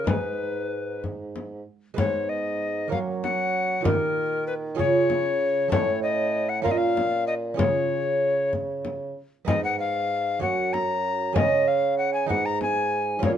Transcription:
0.04 G#2 G#3 D#4 G#4 B4, frame drum
1.04 frame drum
1.36 frame drum
1.94 G#2 G#3 B3 B4, frame drum
1.98 C#5
2.29 D#5
2.88 F#3 A#3 C#4 A#4 F5
2.92 F#3, frame drum
3.23 F#5, frame drum
3.81 A#2 D#3 D#4 G4
3.85 D#3 A#4, frame drum
4.47 B4
4.75 C#3 C#4 F4 G#4 C#5
4.79 C#3, frame drum
5.10 frame drum
5.68 A2 C#4 A4 C#5, frame drum
5.73 A2
6.03 D#5
6.49 F#5
6.62 A#2 C#4 F4 A#4 F5, frame drum
6.66 A#2
6.71 D#5
6.77 F5
6.97 frame drum
7.27 D#5
7.54 C#4 F4 G#4
7.58 C#3 C#5, frame drum
8.53 frame drum
8.85 frame drum
9.45 G#2 B3 D#4 G#4 D#5, frame drum
9.64 F#5
9.79 F5
10.39 F#2 C#4 F#4 C#5 F#5, frame drum
10.73 A#5, frame drum
11.33 C#3 C#4 G#4 C#5 D#5, frame drum
11.68 F5
11.98 F#5
12.14 G#5
12.26 G#2 D#4 G#4 B4 F#5, frame drum
12.45 A#5
12.61 G#5, frame drum
13.19 C#4 F4 A#4, frame drum
13.23 A#2 C#5

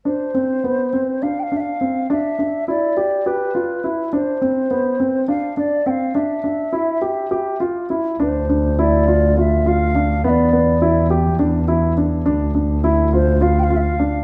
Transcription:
0.05 D4 C5
0.34 C4
0.64 B3
0.93 C4
1.23 D4 F5
1.40 F5 G5
1.52 D4
1.57 E5 F5
1.81 C4
2.10 D4 E5
2.39 D4
2.68 E4 D5
2.97 G4
3.26 G4 B4
3.55 F4
3.84 E4
4.13 D4 C5
4.42 C4
4.71 B3
5.00 C4
5.28 D4 F5
5.57 D4 D5
5.86 C4 G5
5.90 F5
6.15 D4 E5
6.44 D4
6.73 E4
7.02 G4
7.31 G4
7.60 F4
7.90 E4
8.20 D2 D4 C5
8.49 D4
8.79 E4 D5
9.07 F4
9.37 F4 E5
9.66 F4 F5
9.95 D4
10.24 E2 B3 E5
10.29 D5
10.53 B3
10.82 E4
11.10 G4
11.39 D4
11.68 E4
11.97 D4
12.26 D2 D4
12.55 D4
12.84 E4
13.13 F4 C5
13.41 F4 F5
13.59 G5
13.64 F5
13.70 F4
13.76 E5
13.81 F5
13.99 D4

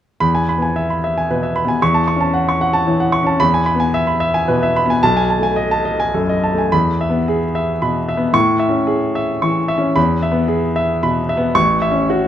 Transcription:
0.20 E2 B5
0.35 G#5
0.49 B5
0.58 B3
0.62 G#5
0.76 E5
0.90 B5
1.04 E5
1.18 G#5
1.30 B2 B4
1.43 E5
1.56 B5
1.65 B3 G#5
1.82 E2 C#6
1.94 A5
2.08 C#6
2.16 C#4
2.21 A5
2.34 F#5
2.49 C#6
2.61 F#5
2.73 A5
2.87 E3 C#5
3.00 F#5
3.12 C#6
3.23 C#4 A5
3.40 E2 B5
3.54 G#5
3.66 B5
3.75 B3
3.80 G#5
3.94 E5
4.07 B5
4.20 E5
4.34 G#5
4.48 B2 B4
4.63 E5
4.76 B5
4.86 B3
4.90 G#5
5.03 B1 A5
5.17 G#5
5.30 A5
5.39 A3 G#5
5.56 D#5
5.71 A5
5.85 D#5
6.00 G#5
6.14 F#2 A4
6.29 D#5
6.44 A5
6.54 A3
6.58 G#5
6.72 E2 B5
7.01 E5
7.10 B3
7.28 G#4
7.55 E5
7.82 B2 B5
8.09 E5
8.17 B3
8.33 A2 C#6
8.60 E5
8.69 C#4
8.87 G#4
9.15 E5
9.42 E3 C#6
9.68 E5
9.78 C#4
9.96 E2 B5
10.22 E5
10.32 B3
10.48 G#4
10.76 E5
11.03 B2 B5
11.29 E5
11.37 B3
11.55 A1 C#6
11.82 E5
11.91 C#4
12.10 F#4

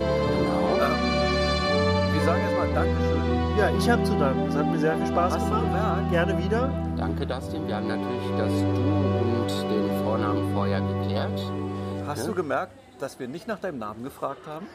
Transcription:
Already playing: D2 D3 F#3 A3 C4 E4 F#4 A4 C5
0.21 A3 D4 B5
0.45 A4
0.70 F#3 B3 F#4 D5
0.94 A4
1.20 C4 F#4
1.46 C4
1.70 F#2 F#3 A3 D4 A4
1.96 A4
2.21 A3 C5 B5
2.48 A4
2.74 E2 E3 B3 E4 G4 B4
3.01 E4
3.28 B3 F#4
3.54 G3
3.82 B3 E4 G4
4.37 D4 A4
4.94 G3 B3 E4
5.53 B3 F#4
5.82 G3
6.13 B3 E4
6.76 A4
7.09 D4
7.39 G2 D3 G3 D4 F#4 B4
7.47 G3
7.54 B3
7.61 F#4
7.69 B4

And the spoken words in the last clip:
genau. Ähm, wir sagen erstmal Dankeschön. Ja, ich habe zu danken. Es hat mir sehr viel Spaß Hast du gemacht. gemerkt? Gerne wieder. Danke, Dustin. Wir haben natürlich das Du und den Vornamen vorher geklärt. Hast Ja? du gemerkt, dass wir nicht nach deinem Namen gefragt haben?